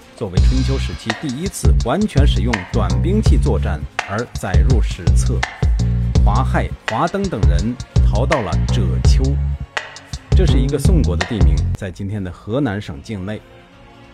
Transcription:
0.37 0.84 B1 loud
0.37 kick loud
0.37 closed hi-hat medium
0.37 crash medium
0.57 closed hi-hat soft
0.93 muted fingered electric bass stroke soft
1.10 finger snap loud
1.10 closed hi-hat medium
1.29 closed hi-hat soft
1.46 muted fingered electric bass stroke soft
1.46 closed hi-hat medium
1.65 1.79 C#2 medium
1.65 kick medium
1.65 closed hi-hat soft
1.80 closed hi-hat medium
2.01 muted fingered electric bass stroke soft
2.01 closed hi-hat soft
2.17 2.48 B1 medium
2.17 kick medium
2.17 closed hi-hat medium
2.36 closed hi-hat soft
2.53 finger snap loud
2.53 closed hi-hat medium
2.74 2.88 A#1 medium
2.74 closed hi-hat soft
2.90 3.21 B1 medium
2.90 closed hi-hat medium
3.26 3.74 C#2 medium
3.26 kick loud
3.26 closed hi-hat medium
3.46 closed hi-hat soft
3.82 muted fingered electric bass stroke soft
3.99 finger snap loud
3.99 closed hi-hat medium
4.19 closed hi-hat soft
4.35 muted fingered electric bass stroke soft
4.35 closed hi-hat medium
4.54 4.68 C#2 medium
4.54 kick medium
4.54 closed hi-hat soft
4.70 kick medium
4.70 closed hi-hat medium
4.91 muted fingered electric bass stroke soft
4.91 closed hi-hat soft
5.07 5.38 B1 medium
5.07 kick medium
5.07 closed hi-hat medium
5.26 closed hi-hat soft
5.43 finger snap loud
5.43 closed hi-hat medium
5.62 kick medium
5.62 closed hi-hat soft
5.79 6.10 A#1 medium
5.79 closed hi-hat medium
6.15 6.63 B1 loud
6.15 kick loud
6.15 closed hi-hat medium
6.35 closed hi-hat soft
6.71 muted fingered electric bass stroke soft
6.88 finger snap loud
6.88 closed hi-hat medium
7.07 closed hi-hat soft
7.24 muted fingered electric bass stroke soft
7.24 closed hi-hat medium
7.43 7.57 C#2 medium
7.43 kick medium
7.43 closed hi-hat soft
7.59 closed hi-hat medium
7.80 muted fingered electric bass stroke soft
7.80 closed hi-hat soft
7.96 8.27 B1 medium
7.96 kick medium
7.96 closed hi-hat medium
8.15 closed hi-hat soft
8.32 finger snap loud
8.32 closed hi-hat medium
8.52 8.66 A#1 medium
8.52 closed hi-hat soft
8.68 8.99 B1 medium
8.68 closed hi-hat medium
9.04 9.52 C#2 loud
9.04 kick loud
9.04 closed hi-hat medium
9.24 closed hi-hat soft
9.61 muted fingered electric bass stroke soft
9.77 finger snap loud
9.77 closed hi-hat medium
9.97 closed hi-hat soft
10.13 muted fingered electric bass stroke soft
10.13 closed hi-hat medium
10.32 10.51 C#2 medium
10.32 kick medium
10.32 closed hi-hat soft
10.48 10.80 C#3 loud
10.48 kick medium
10.48 closed hi-hat medium
10.69 closed hi-hat soft
10.85 11.16 D#2 medium
10.85 kick medium
10.85 closed hi-hat medium
11.04 closed hi-hat soft
11.21 finger snap loud
11.21 closed hi-hat medium
11.41 11.55 C#2 medium
11.41 kick medium
11.41 closed hi-hat soft
11.57 11.74 F1 medium
11.57 closed hi-hat soft

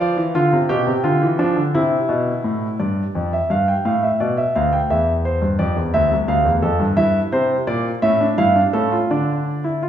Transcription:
0.00 0.15 F3 medium
0.00 0.21 D5 medium
0.00 0.66 F5 medium
0.17 0.34 E3 medium
0.35 0.51 D3 medium
0.35 0.56 F4 medium
0.53 0.69 C3 medium
0.69 0.86 B2 medium
0.69 0.91 G4 medium
0.69 2.76 G5 medium
0.87 1.04 C3 medium
1.04 1.21 D3 medium
1.04 1.25 F4 medium
1.22 1.39 E3 medium
1.39 1.56 F3 medium
1.39 1.61 D4 medium
1.56 1.73 D3 medium
1.74 1.96 C3 medium
1.74 2.77 E4 medium
2.09 2.31 B2 medium
2.44 2.66 A2 medium
2.80 3.01 G2 medium
2.80 3.31 D5 medium
3.15 3.37 F2 medium
3.33 3.50 E5 medium
3.50 3.72 G2 medium
3.50 3.67 F5 medium
3.68 3.85 G5 medium
3.85 4.07 A2 medium
3.85 4.02 F5 medium
4.03 4.20 E5 soft
4.20 4.42 B2 medium
4.20 4.37 D5 medium
4.37 4.54 E5 medium
4.55 4.77 D2 medium
4.55 4.72 F5 medium
4.73 4.89 G5 medium
4.90 5.40 E2 medium
4.90 5.12 E5 medium
5.25 5.46 C5 medium
5.42 5.58 G2 medium
5.59 5.76 F2 medium
5.59 5.80 D5 medium
5.76 5.93 E2 medium
5.94 6.10 D2 medium
5.94 6.15 E5 medium
6.11 6.28 C2 medium
6.28 6.45 D2 medium
6.28 6.50 F5 medium
6.45 6.62 E2 medium
6.62 6.79 F2 medium
6.62 6.84 A4 medium
6.80 6.95 G2 medium
6.97 7.18 G2 medium
6.97 7.99 E4 medium
6.97 7.18 E5 medium
7.32 7.54 C3 medium
7.32 7.54 C5 medium
7.67 7.89 A#2 medium
7.67 7.89 D5 medium
8.02 8.24 A2 medium
8.02 8.20 C#4 medium
8.02 8.25 E5 medium
8.21 8.38 D4 medium
8.38 8.60 G2 medium
8.38 8.56 E4 medium
8.38 8.60 F5 medium
8.56 8.73 D4 medium
8.73 8.96 A2 medium
8.73 8.91 C#4 medium
8.73 8.96 A4 medium
8.92 9.09 F4 medium
9.11 9.88 D3 medium
9.11 9.63 D4 medium
9.11 9.88 D5 medium
9.64 9.81 E4 medium
9.82 9.88 F4 medium

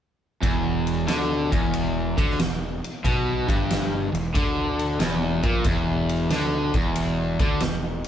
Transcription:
0.42 1.04 E1 medium
0.42 1.07 E2 loud
0.42 kick loud
0.42 ride medium
0.87 ride medium
1.07 1.49 D2 medium
1.07 1.50 D3 loud
1.07 snare loud
1.07 ride loud
1.51 2.13 E1 medium
1.51 2.15 E2 medium
1.51 kick loud
1.51 ride medium
1.73 ride medium
2.17 2.37 D2 medium
2.17 2.38 D3 medium
2.17 kick loud
2.17 ride medium
2.30 snare soft
2.39 2.80 E1 medium
2.39 2.74 E2 medium
2.39 snare loud
2.39 ride medium
2.84 ride medium
3.04 3.45 B1 medium
3.04 3.47 B2 loud
3.04 kick loud
3.04 ride medium
3.47 4.10 G1 medium
3.47 4.11 G2 medium
3.47 kick loud
3.47 ride medium
3.70 snare loud
3.70 ride medium
4.13 4.33 E1 medium
4.13 4.30 E2 medium
4.13 ride medium
4.35 4.96 D2 medium
4.35 4.99 D3 loud
4.35 kick medium
4.35 ride medium
4.79 ride medium
4.99 5.41 E1 medium
4.99 5.42 E2 loud
4.99 snare loud
4.99 ride medium
5.43 5.64 A#1 medium
5.43 5.64 A#2 medium
5.43 kick loud
5.43 ride medium
5.64 6.26 E1 medium
5.64 6.30 E2 loud
5.64 kick loud
5.64 ride medium
6.09 ride medium
6.30 6.71 D2 medium
6.30 6.73 D3 loud
6.30 snare loud
6.30 ride medium
6.74 7.36 E1 medium
6.74 7.39 E2 medium
6.74 kick loud
6.74 ride medium
6.95 ride loud
7.39 7.60 D2 medium
7.39 7.61 D3 loud
7.39 kick loud
7.39 ride medium
7.60 8.02 E1 medium
7.60 7.96 E2 medium
7.60 snare loud
7.60 ride medium
8.04 ride medium

